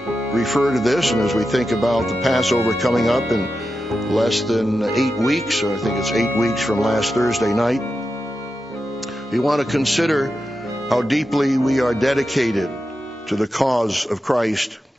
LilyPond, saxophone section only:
\new Staff \with { instrumentName = "Saxophone section" } { \time 6/8 \key des \major \tempo 4. = 62 << { des''4. ces''8 r8 aes'8 | des''4. des''4 aes'8~ | aes'4. aes'8 bes'8 aes'8 | des''4. aes'4. |
bes'4. aes'4. | f'4. aes'8 r8 aes'8 | bes'4. ges'4. | } \\ { <f' aes'>4. <f' aes'>4. | <ges' bes'>4. <g' bes'>4 <c' ees'>8~ | <c' ees'>4. r4. | <f' aes'>4. <des' f'>4. |
<des' f'>4. <des' f'>4. | <aes d'>4. r4. | <ees' ges'>4. <bes ees'>4. | } >> }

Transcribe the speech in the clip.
refer to this, and as we think about the Passover coming up in less than eight weeks, I think it's eight weeks from last Thursday night, we want to consider how deeply we are dedicated to the cause of Christ